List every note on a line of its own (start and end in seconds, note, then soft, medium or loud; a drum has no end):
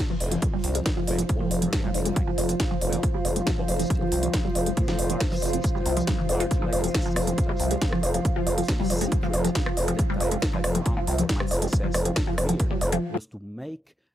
0.00 13.03 F3 medium
0.00 13.03 F4 medium
0.05 13.03 C5 medium
0.10 0.16 F3 loud
0.20 0.37 F1 medium
0.20 13.03 F5 medium
0.20 open hi-hat loud
0.32 0.38 F3 medium
0.32 closed hi-hat medium
0.42 kick loud
0.42 closed hi-hat medium
0.53 0.62 G3 loud
0.64 0.80 C2 medium
0.64 open hi-hat loud
0.75 0.81 G#3 medium
0.75 closed hi-hat medium
0.86 kick loud
0.86 snare loud
0.86 closed hi-hat medium
0.97 1.03 F3 loud
1.07 1.24 F1 medium
1.07 open hi-hat loud
1.19 1.22 F3 medium
1.19 closed hi-hat medium
1.29 kick loud
1.29 closed hi-hat medium
1.40 1.46 F3 loud
1.51 1.67 F1 medium
1.51 open hi-hat loud
1.62 1.68 F3 medium
1.62 closed hi-hat medium
1.73 kick loud
1.73 snare loud
1.73 closed hi-hat medium
1.84 1.93 G3 loud
1.94 2.11 F1 medium
1.94 open hi-hat loud
2.05 2.11 G#3 medium
2.05 closed hi-hat medium
2.16 kick loud
2.16 closed hi-hat medium
2.27 2.33 F3 loud
2.38 2.54 F1 loud
2.38 open hi-hat loud
2.49 2.53 F3 medium
2.49 closed hi-hat medium
2.60 kick loud
2.60 snare loud
2.60 closed hi-hat medium
2.71 2.77 F3 loud
2.81 2.97 F1 medium
2.81 open hi-hat loud
2.93 2.98 F3 medium
2.93 closed hi-hat medium
3.03 kick loud
3.03 closed hi-hat medium
3.14 3.23 G3 loud
3.25 3.41 F1 loud
3.25 open hi-hat loud
3.36 3.42 G#3 medium
3.36 closed hi-hat medium
3.47 kick loud
3.47 snare loud
3.47 closed hi-hat medium
3.58 3.64 F3 loud
3.68 3.84 F1 medium
3.68 open hi-hat loud
3.79 3.83 F3 medium
3.79 closed hi-hat medium
3.90 kick loud
3.90 closed hi-hat medium
4.01 4.07 F3 loud
4.12 4.28 C2 medium
4.12 open hi-hat loud
4.23 4.29 F3 medium
4.23 closed hi-hat medium
4.34 kick loud
4.34 snare loud
4.34 closed hi-hat medium
4.45 4.53 G3 loud
4.55 4.71 F1 medium
4.55 open hi-hat loud
4.66 4.72 G#3 medium
4.66 closed hi-hat medium
4.77 kick loud
4.77 closed hi-hat medium
4.88 4.94 F3 loud
4.88 snare medium
4.99 5.15 F1 medium
4.99 open hi-hat loud
5.10 5.13 F3 medium
5.10 closed hi-hat medium
5.20 kick loud
5.20 snare loud
5.20 closed hi-hat medium
5.32 5.37 F3 loud
5.42 5.58 F1 medium
5.42 open hi-hat loud
5.53 5.59 F3 medium
5.53 closed hi-hat medium
5.64 kick loud
5.64 closed hi-hat medium
5.75 5.84 G3 loud
5.86 6.02 C2 loud
5.86 open hi-hat loud
5.97 6.06 F3 loud
5.97 closed hi-hat medium
6.07 6.14 G3 medium
6.07 kick loud
6.07 snare loud
6.07 closed hi-hat medium
6.18 6.22 E3 loud
6.29 6.45 F1 medium
6.29 open hi-hat loud
6.40 6.49 F4 loud
6.40 closed hi-hat medium
6.51 kick loud
6.51 closed hi-hat medium
6.62 6.68 F3 loud
6.73 6.89 F1 medium
6.73 open hi-hat loud
6.84 6.87 F3 medium
6.84 closed hi-hat medium
6.94 kick loud
6.94 snare loud
6.94 closed hi-hat medium
7.05 7.11 F3 loud
7.16 7.32 F1 medium
7.16 cross-stick medium
7.16 open hi-hat loud
7.27 7.33 F3 medium
7.27 closed hi-hat medium
7.38 kick loud
7.38 closed hi-hat medium
7.49 7.58 G3 loud
7.60 7.76 C2 medium
7.60 open hi-hat loud
7.71 7.77 G#3 medium
7.71 closed hi-hat medium
7.82 kick loud
7.82 snare loud
7.82 closed hi-hat medium
7.92 7.98 F3 loud
7.92 cross-stick medium
8.03 8.19 F1 medium
8.03 open hi-hat loud
8.14 8.18 F3 medium
8.14 closed hi-hat medium
8.25 kick loud
8.25 closed hi-hat medium
8.36 8.42 F3 loud
8.47 8.63 F1 medium
8.47 open hi-hat loud
8.58 8.64 F3 medium
8.58 closed hi-hat medium
8.68 kick loud
8.68 snare loud
8.68 closed hi-hat medium
8.79 8.88 G3 loud
8.90 9.06 F1 medium
8.90 open hi-hat loud
9.01 9.07 G#3 medium
9.01 closed hi-hat medium
9.12 kick loud
9.12 closed hi-hat medium
9.23 9.29 F3 loud
9.33 9.50 F1 loud
9.33 open hi-hat loud
9.45 9.48 F3 medium
9.45 closed hi-hat medium
9.55 kick loud
9.55 snare loud
9.55 closed hi-hat medium
9.66 9.72 F3 loud
9.66 cross-stick loud
9.77 9.93 F1 medium
9.77 open hi-hat loud
9.88 9.94 F3 medium
9.88 closed hi-hat medium
9.99 kick loud
9.99 closed hi-hat medium
10.10 10.19 G3 loud
10.20 10.37 F1 loud
10.20 open hi-hat loud
10.31 10.37 G#3 medium
10.31 closed hi-hat medium
10.42 kick loud
10.42 snare loud
10.42 closed hi-hat medium
10.53 10.59 F3 loud
10.64 10.80 F1 medium
10.64 cross-stick medium
10.64 open hi-hat loud
10.75 10.79 F3 medium
10.75 closed hi-hat medium
10.86 kick loud
10.86 closed hi-hat medium
10.97 11.03 F3 loud
11.07 11.24 C2 medium
11.07 open hi-hat loud
11.18 11.24 F3 medium
11.18 closed hi-hat medium
11.29 kick loud
11.29 snare loud
11.29 closed hi-hat medium
11.40 11.49 G3 loud
11.40 cross-stick loud
11.51 11.67 F1 medium
11.51 open hi-hat loud
11.62 11.68 G#3 medium
11.62 closed hi-hat medium
11.73 kick loud
11.73 closed hi-hat medium
11.84 11.90 F3 loud
11.94 12.11 F1 medium
11.94 cross-stick medium
11.94 open hi-hat loud
12.05 12.09 F3 medium
12.05 closed hi-hat medium
12.16 kick loud
12.16 snare loud
12.16 closed hi-hat medium
12.27 12.33 F3 loud
12.38 12.54 F1 medium
12.38 cross-stick medium
12.38 open hi-hat loud
12.49 12.55 F3 medium
12.49 closed hi-hat medium
12.60 kick loud
12.60 closed hi-hat medium
12.71 12.80 G3 loud
12.81 12.97 F1 loud
12.81 open hi-hat loud
12.92 13.01 F3 loud
12.92 closed hi-hat medium
13.14 13.18 F3 medium